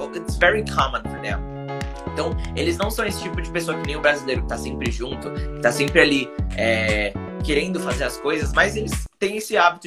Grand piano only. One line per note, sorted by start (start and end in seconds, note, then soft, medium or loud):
0.00 0.28 A3 medium
0.00 0.28 E4 medium
0.00 0.29 F#4 medium
1.04 1.15 C#4 medium
1.04 1.15 F4 medium
1.04 1.15 G#4 medium
1.17 1.60 C#4 medium
1.17 1.60 F4 medium
1.17 1.60 G#4 medium
1.56 1.79 F5 medium
1.68 1.90 C#4 loud
1.68 1.90 F4 medium
1.68 1.90 G#4 loud
1.93 2.06 C#4 medium
1.93 2.06 F4 medium
1.93 2.07 B4 medium
2.06 2.92 B3 medium
2.06 2.92 E4 medium
2.06 2.92 G#4 loud
2.06 2.30 B5 medium
3.08 3.19 B3 medium
3.08 3.19 E4 medium
3.08 3.19 G#4 medium
3.21 3.63 B3 medium
3.21 3.64 E4 medium
3.21 3.64 G#4 medium
3.71 3.93 B3 loud
3.71 3.93 E4 medium
3.71 3.93 G#4 loud
3.97 4.35 B3 medium
3.97 4.35 E4 medium
3.97 4.35 G#4 loud
5.11 5.22 D4 medium
5.11 5.22 F#4 medium
5.11 5.22 A4 medium
5.24 5.67 D4 medium
5.24 5.67 F#4 medium
5.24 5.67 A4 medium
5.75 5.96 D4 medium
5.75 5.96 F#4 medium
5.75 5.96 A4 loud
6.00 6.38 D4 medium
6.00 6.39 F#4 medium
6.00 6.39 A4 medium
7.15 7.25 E4 medium
7.15 7.25 F#4 medium
7.15 7.26 A4 medium
7.27 7.70 E4 medium
7.27 7.70 F#4 medium
7.27 7.70 B4 medium
7.78 8.00 E4 medium
7.78 8.00 F#4 medium
7.78 8.00 B4 loud
8.03 8.42 E4 medium
8.03 8.42 F#4 medium
8.03 8.42 A4 medium